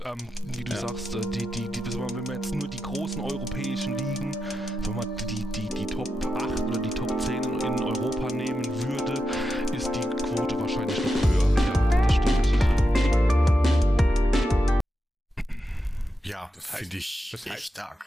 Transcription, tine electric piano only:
5.70 C4 D#4 G4 A4
6.22 C4 D#4 G4 A4
7.08 C4 D#4 G4 A4
7.60 C4 D#4 G4 A4
8.46 C4 D4 F4 A4
8.97 C4 D4 F4 A4
9.84 C4 D4 F4 A4
10.35 C4 D4 F4 A4
11.22 A#3 D4 F4 A4
11.73 A#3 D4 F4 A4
12.60 A#3 D4 F4 A5
13.11 A#3 D4 F4 A4
13.97 A#3 D4 F4 G4
14.49 A#3 D4 F4 G4

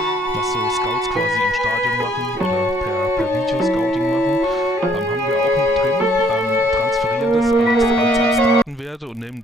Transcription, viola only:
Already playing: D#3
1.16 E3
2.41 F#3
3.60 F#3
4.83 F3
6.00 F#3
7.21 A#3
8.38 A#3

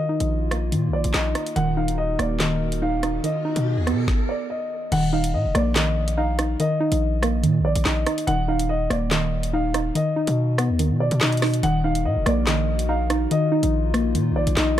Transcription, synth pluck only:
Already playing: D#3
0.09 D#4
0.51 A#3
0.72 D#3
1.14 D#4
1.35 D#4
1.57 D#3
1.77 D#4
2.19 A#3
2.40 D#3
2.82 D#4
3.03 D#4
3.24 D#3
3.45 D#4
3.87 B3
4.92 D#3
5.13 D#4
5.55 A#3
5.76 D#3
6.18 D#4
6.39 D#4
6.60 D#3
6.80 D#4
7.23 A#3
7.43 D#3
7.85 D#4
8.06 D#4
8.28 D#3
8.48 D#4
8.90 A#3
9.11 D#3
9.53 D#4
9.74 D#4
9.95 D#3
10.16 D#4
10.58 B3
10.79 D#3
11.21 D#4
11.42 D#4
11.63 D#3
11.84 D#4
12.27 A#3
12.47 D#3
12.89 D#4
13.10 D#4
13.31 D#3
13.52 D#4
13.94 A#3
14.15 D#3
14.57 D#4

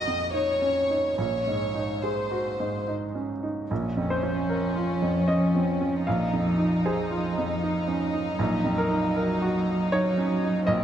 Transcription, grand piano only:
Already playing: A#1 F2 D#4 F#4 A#4
0.07 F2
0.34 D#4
0.62 C#4
0.90 D#4
1.18 A#1
1.47 G#2
1.75 D#4
2.03 G#4
2.31 F#4
2.60 G#2
2.88 D#4
3.15 C#4
3.43 D#4
3.71 A#1
3.97 F2
4.10 C5
4.23 C#4
4.49 A#4
4.76 F4
5.02 F2
5.28 C#4 D#5
5.55 C4
5.81 C#4
6.07 A#1 F5
6.33 F2
6.58 D#4
6.86 G#4 C5
7.11 F4
7.38 F2
7.63 D#4
7.88 C#4
8.13 D#4
8.39 A#1
8.64 F2
8.78 A#4
8.90 D#4
9.17 A#4
9.42 F#4
9.92 D#4 C#5
10.18 C#4
10.43 D#4
10.67 A#1 D#5

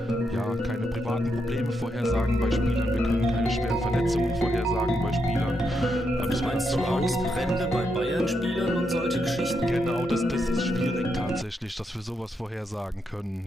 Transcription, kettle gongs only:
Already playing: A#2
0.09 A#4
0.59 B3
1.09 A#2
1.57 B3
2.04 A#4
2.09 A#1
2.52 B3
3.46 B3
3.94 F4
4.41 B3
4.88 B2
5.37 B3
5.83 B4
6.30 B3
6.78 F#3
7.26 B3
7.73 F#4
8.21 B3
8.68 F3
9.15 B3
9.63 F4
10.11 B3
10.57 F#3
11.05 B3

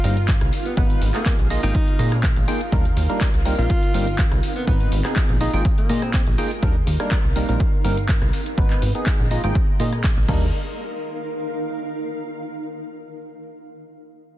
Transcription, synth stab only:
0.04 G3 A#3 C4 D#4 A#4
0.77 B3 D#4 B4
1.14 B3 D#4 G#4
1.50 A#3 D#4 F4 G#4 D#5
1.63 A#3 D#4 F4 G#4 G5
1.99 A#3 D#4 F4 G#4 D#5
2.48 A#3 D#4 F4 G#4 G5
2.72 G3 A#3 D4 D#4 A#4
3.10 G3 A#3 D4 D#4 A#4
3.46 G3 A#3 C4 D#4 A#4
3.58 G3 A#3 C4 D#4 A#4
3.94 G3 A#3 C4 D#4 A#4
4.67 B3 D#4 B4
5.05 B3 D#4 G#4
5.41 A#3 D#4 F4 G#4 D#5
5.54 A#3 D#4 F4 G#4 G5
5.89 A#3 D#4 F4 G#4 D#5
6.38 A#3 D#4 F4 G#4 G5
6.63 G3 A#3 D4 D#4 A#4
7.00 G3 A#3 D4 D#4 A#4
7.36 G3 A#3 C4 D#4 A#4
7.49 G3 A#3 C4 D#4 A#4
7.85 G3 A#3 C4 D#4 A#4
8.58 B3 D#4 B4
8.95 B3 D#4 G#4
9.31 A#3 D#4 F4 G#4 D#5
9.44 A#3 D#4 F4 G#4 G5
9.80 A#3 D#4 F4 G#4 D#5
10.28 G3 A#3 D4 D#4 A#4

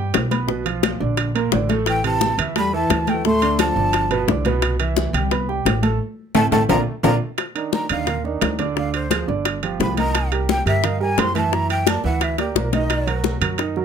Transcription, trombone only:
1.87 E3
2.05 E3
2.58 G3
2.75 E3
3.10 E3
3.27 A3
3.62 F3
6.35 A3
6.52 A3
6.69 F3
7.04 F3

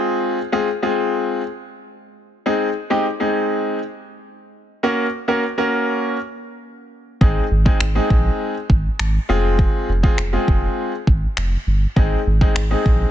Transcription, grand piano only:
Already playing: G#3 C4 F4 G#4
0.52 G#3 C4 F4 G#4
0.82 G#3 C4 F4 G#4
2.46 G#3 C4 D#4 G#4
2.90 G#3 C4 D#4 G4
3.20 G#3 C4 D#4 G#4
4.83 A#3 C#4 F#4 A#4
5.28 A#3 C#4 F#4 A#4
5.58 A#3 C#4 F#4 A#4
7.21 G#3 C4 D#4 G#4
7.65 G#3 C4 D#4 G#4
7.95 G#3 C4 D#4 G#4
9.29 G#3 C4 F4 G#4
10.03 G#3 C4 F4 G#4
10.33 G#3 C4 F4 G#4
11.96 G#3 C4 D#4 G#4
12.41 G#3 C4 D#4 G#4
12.71 G#3 C4 D#4 G#4

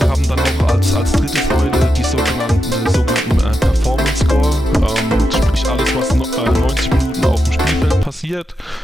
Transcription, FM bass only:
0.01 D2
0.69 F#2
1.05 C2
1.14 C2
1.50 D2
1.73 D2
2.49 F#2
2.86 F#2
3.31 D1
3.39 C2
3.62 A1
4.30 C2
4.66 G1
4.75 G1
5.11 A1
5.34 A1
6.10 C2
6.46 D2
6.55 A1
6.92 A1
7.23 D2
7.90 F#2

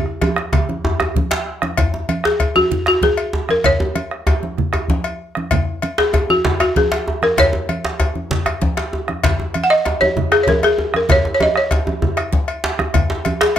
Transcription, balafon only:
2.25 G#4
2.56 F#4
2.88 F#4
3.03 G#4
3.51 A#4
3.66 C#5
5.98 G#4
6.30 F#4
6.61 F#4
6.77 G#4
7.23 A#4
7.40 C#5
9.64 F#5
9.70 D#5
10.01 C#5
10.32 G#4
10.43 C#5
10.49 A#4
10.64 G#4
10.96 A#4
11.12 C#5
11.35 C#5
11.43 D#5
11.57 C#5
13.41 G#4

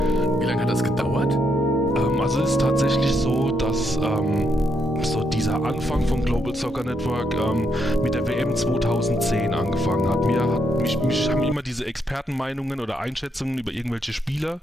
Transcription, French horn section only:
Already playing: D#4
0.98 E4
2.36 E4
3.85 D#4
6.84 D#4
8.27 F4
9.65 E4
11.00 D#4

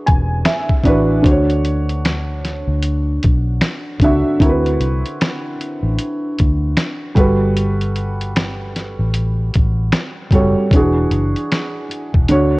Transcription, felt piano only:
Already playing: E3 D4 F#4 G#4
0.07 G#5
0.46 E5
0.84 E3 D4 F#4 B4 D5
1.22 D3 D4 F#4 C5
1.31 C#5
4.02 D3 D4 F#4 E5
4.39 D3 C4 E4 F#4 A#4
4.49 B4
7.15 G3 F#4 A4 B4
10.32 G3 F#4 A4 C#5
10.73 E3 D4 F#4 G#4
12.29 D3 D4 F#4 C#5

